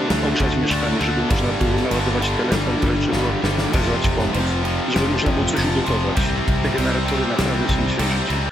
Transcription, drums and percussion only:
0.10 snare, crash
0.40 kick, crash
0.71 crash
1.01 crash
1.30 kick, crash
1.61 kick, crash
1.77 snare
1.91 crash
2.22 crash
2.52 snare, crash
2.82 kick, crash
3.13 snare
3.44 snare
3.58 snare
3.73 kick, crash
4.04 kick, crash
4.19 snare
4.34 crash
4.65 crash
4.96 snare, crash
5.26 kick, crash
5.56 crash
5.86 crash
6.17 kick, crash
6.48 kick, crash
6.63 snare
6.78 crash
7.08 crash
7.38 snare, crash
7.69 kick, crash
7.99 crash
8.30 crash

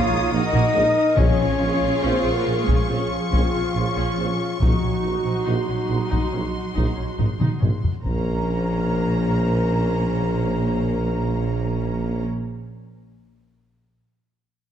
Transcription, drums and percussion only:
1.18 taiko
2.69 taiko
3.33 taiko
4.62 taiko
6.13 taiko
6.77 taiko
7.19 taiko low-mid
7.41 taiko mid
7.62 taiko low-mid
7.84 taiko low
8.05 taiko

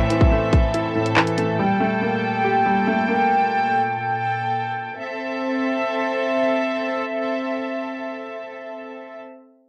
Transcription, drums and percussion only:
0.10 closed hi-hat
0.21 kick
0.53 kick, closed hi-hat
0.74 closed hi-hat
1.06 closed hi-hat
1.17 clap
1.27 closed hi-hat
1.38 closed hi-hat

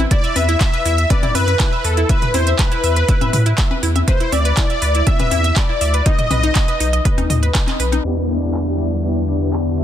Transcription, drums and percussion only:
0.11 kick, closed hi-hat
0.24 closed hi-hat
0.36 open hi-hat, high conga
0.49 closed hi-hat
0.61 kick, clap, closed hi-hat
0.73 closed hi-hat
0.85 open hi-hat
0.98 closed hi-hat
1.10 kick, closed hi-hat, high conga
1.23 closed hi-hat, mid tom, high conga
1.35 open hi-hat, high conga
1.48 closed hi-hat
1.60 kick, clap, closed hi-hat
1.84 open hi-hat
1.97 closed hi-hat
2.09 kick, closed hi-hat
2.22 closed hi-hat, mid tom
2.34 open hi-hat, high conga
2.47 closed hi-hat
2.59 kick, clap, closed hi-hat
2.71 closed hi-hat
2.84 open hi-hat
2.96 closed hi-hat
3.08 kick, closed hi-hat
3.21 closed hi-hat, high conga
3.33 mid tom, open hi-hat
3.46 closed hi-hat
3.58 kick, clap, closed hi-hat
3.71 high conga
3.83 open hi-hat
3.96 closed hi-hat, high conga
4.08 kick, closed hi-hat
4.20 closed hi-hat
4.32 open hi-hat, high conga
4.45 closed hi-hat
4.57 kick, clap, closed hi-hat
4.70 closed hi-hat
4.82 open hi-hat
4.95 closed hi-hat
5.07 kick, closed hi-hat, high conga
5.19 closed hi-hat, mid tom, high conga
5.31 open hi-hat, high conga
5.44 closed hi-hat
5.56 kick, clap, closed hi-hat
5.81 open hi-hat
5.94 closed hi-hat
6.06 kick, closed hi-hat
6.19 closed hi-hat, mid tom
6.31 mid tom, open hi-hat, high conga
6.43 closed hi-hat
6.55 kick, clap, closed hi-hat
6.68 closed hi-hat
6.80 open hi-hat
6.93 closed hi-hat
7.05 kick, closed hi-hat
7.18 closed hi-hat, high conga
7.30 mid tom, open hi-hat
7.43 closed hi-hat
7.55 kick, clap, closed hi-hat
7.67 clap, closed hi-hat, high conga
7.80 open hi-hat
7.92 closed hi-hat, high conga
8.04 closed hi-hat
8.17 closed hi-hat
8.29 closed hi-hat
8.42 closed hi-hat
8.54 clap, closed hi-hat
8.67 closed hi-hat
8.79 closed hi-hat
8.92 closed hi-hat
9.04 closed hi-hat
9.16 closed hi-hat
9.28 closed hi-hat
9.41 closed hi-hat
9.53 clap, closed hi-hat
9.66 closed hi-hat
9.78 closed hi-hat

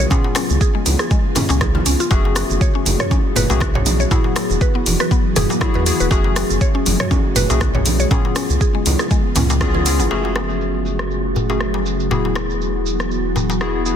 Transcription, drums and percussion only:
0.10 kick, darbuka tek, darbuka dum, shaker
0.24 darbuka ka
0.35 cross-stick, open hi-hat, darbuka tek, shaker
0.50 high conga, shaker
0.61 kick, shaker
0.86 open hi-hat, low conga, shaker
0.99 cross-stick, shaker
1.11 kick, high conga, shaker
1.35 mid tom, open hi-hat, darbuka tek, high conga, darbuka dum, shaker
1.49 darbuka ka, shaker
1.61 kick, cross-stick, low conga, shaker
1.75 high conga, low conga
1.86 open hi-hat, shaker
2.00 shaker
2.11 kick, darbuka tek, shaker
2.25 darbuka ka
2.36 cross-stick, open hi-hat, darbuka tek, shaker
2.50 high conga, shaker
2.61 kick, shaker
2.86 open hi-hat, low conga, shaker
3.00 cross-stick, mid tom, shaker
3.11 kick, low conga, shaker
3.36 open hi-hat, high conga, darbuka dum, shaker
3.50 darbuka tek, shaker
3.60 kick, cross-stick, high conga, shaker
3.75 mid tom, darbuka tek
3.86 open hi-hat, low conga, shaker
4.00 shaker
4.11 kick, darbuka tek, darbuka dum, shaker
4.24 darbuka ka
4.36 cross-stick, open hi-hat, darbuka tek, shaker
4.50 high conga, shaker
4.61 kick, shaker
4.86 open hi-hat, low conga, shaker
5.00 cross-stick, shaker
5.11 kick, high conga, shaker
5.36 mid tom, open hi-hat, high conga, darbuka tek, darbuka dum, shaker
5.50 darbuka ka, shaker
5.61 kick, cross-stick, low conga, shaker
5.74 high conga, low conga
5.86 open hi-hat, shaker
6.00 shaker
6.11 kick, darbuka tek, shaker
6.24 darbuka ka
6.36 cross-stick, open hi-hat, darbuka tek, shaker
6.50 high conga, shaker
6.61 kick, shaker
6.86 open hi-hat, low conga, shaker
7.00 cross-stick, mid tom, shaker
7.11 kick, low conga, shaker
7.36 open hi-hat, high conga, darbuka dum, shaker
7.50 darbuka tek, shaker
7.61 kick, cross-stick, high conga, shaker
7.75 mid tom, darbuka tek
7.86 open hi-hat, low conga, shaker
8.00 shaker
8.11 kick, darbuka ka, darbuka tek, darbuka dum, shaker
8.25 darbuka ka
8.36 cross-stick, open hi-hat, darbuka tek, shaker
8.50 high conga, shaker
8.61 kick, shaker
8.86 open hi-hat, low conga, shaker
8.99 cross-stick, shaker
9.11 kick, high conga, shaker
9.36 mid tom, open hi-hat, darbuka tek, high conga, darbuka dum, shaker
9.50 darbuka ka, shaker
9.61 kick, cross-stick, low conga, shaker
9.74 high conga, low conga
9.86 open hi-hat, darbuka tek, shaker
9.99 low conga, shaker
10.11 crash, darbuka tek, shaker
10.25 darbuka ka
10.36 cross-stick, darbuka tek, shaker
10.50 shaker
10.61 shaker
10.86 shaker
10.99 cross-stick, shaker
11.11 shaker
11.36 darbuka dum, shaker
11.49 darbuka tek, shaker
11.61 cross-stick, shaker
11.74 darbuka tek
11.86 shaker
12.00 shaker
12.11 darbuka tek, darbuka dum, shaker
12.25 darbuka ka
12.35 cross-stick, darbuka tek, shaker
12.50 shaker
12.61 shaker
12.86 shaker
13.00 cross-stick, shaker
13.11 shaker
13.36 darbuka tek, darbuka dum, shaker
13.50 darbuka ka, shaker
13.61 cross-stick, shaker
13.86 shaker

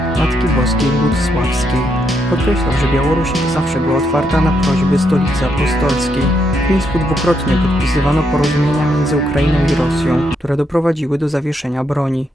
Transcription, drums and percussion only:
0.15 kick, open hi-hat
0.47 kick, open hi-hat
0.80 snare, open hi-hat
1.11 kick, open hi-hat, low conga
1.44 kick, open hi-hat
1.59 high conga
1.76 open hi-hat
1.91 high conga
2.09 snare, open hi-hat
2.40 kick, open hi-hat, low conga
2.72 kick, open hi-hat
3.03 open hi-hat
3.35 snare, open hi-hat
3.66 open hi-hat, low conga
3.99 open hi-hat
4.14 high conga
4.31 kick, open hi-hat
4.47 high conga
4.63 snare, open hi-hat
4.94 open hi-hat, low conga
5.26 kick, open hi-hat
5.42 high conga
5.57 kick, open hi-hat
5.89 snare, open hi-hat, low conga
6.21 kick, open hi-hat, low conga
6.53 kick, open hi-hat
6.69 high conga
6.84 open hi-hat
7.02 high conga
7.17 snare, open hi-hat
7.48 kick, open hi-hat
7.79 kick, open hi-hat
8.12 open hi-hat
8.44 snare, open hi-hat
8.74 open hi-hat, low conga
9.06 open hi-hat
9.23 high conga
9.37 kick, open hi-hat
9.55 high conga
9.68 snare, open hi-hat
10.00 open hi-hat, low conga

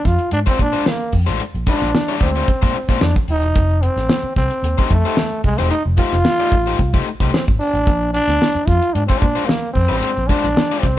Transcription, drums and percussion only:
0.05 kick, snare, closed hi-hat
0.19 closed hi-hat
0.31 closed hi-hat
0.46 kick, closed hi-hat
0.59 kick, closed hi-hat
0.73 closed hi-hat
0.86 snare
1.00 closed hi-hat
1.12 kick, open hi-hat
1.27 snare, closed hi-hat
1.40 closed hi-hat
1.55 closed hi-hat
1.67 kick, closed hi-hat
1.82 snare, closed hi-hat
1.95 snare
2.08 closed hi-hat
2.21 kick, closed hi-hat
2.35 closed hi-hat
2.48 kick, closed hi-hat
2.62 kick, closed hi-hat
2.74 closed hi-hat
2.89 kick, closed hi-hat
3.01 snare
3.16 kick
3.28 open hi-hat
3.43 closed hi-hat
3.55 kick, closed hi-hat
3.70 closed hi-hat
3.83 closed hi-hat
3.97 snare, closed hi-hat
4.09 snare
4.24 closed hi-hat
4.36 kick, snare, open hi-hat
4.51 closed hi-hat
4.64 closed hi-hat
4.79 kick
4.90 kick, closed hi-hat
5.05 closed hi-hat
5.17 snare
5.44 kick, open hi-hat
5.58 snare, closed hi-hat
5.71 closed hi-hat
5.98 kick, closed hi-hat
6.12 snare, closed hi-hat
6.25 snare
6.52 kick, closed hi-hat
6.66 closed hi-hat
6.79 kick, closed hi-hat
6.93 kick, closed hi-hat
7.05 closed hi-hat
7.20 kick, closed hi-hat
7.34 snare
7.48 kick, closed hi-hat
7.60 open hi-hat
7.75 closed hi-hat
7.87 kick, closed hi-hat
8.02 closed hi-hat
8.14 closed hi-hat
8.29 snare, closed hi-hat
8.42 snare
8.56 closed hi-hat
8.68 kick, snare, closed hi-hat
8.82 closed hi-hat
8.95 closed hi-hat
9.10 kick
9.22 kick, closed hi-hat
9.36 closed hi-hat
9.49 snare
9.75 kick, open hi-hat
9.90 closed hi-hat
10.03 closed hi-hat
10.18 closed hi-hat
10.29 kick, closed hi-hat
10.44 snare, closed hi-hat
10.57 snare
10.83 kick, snare, closed hi-hat

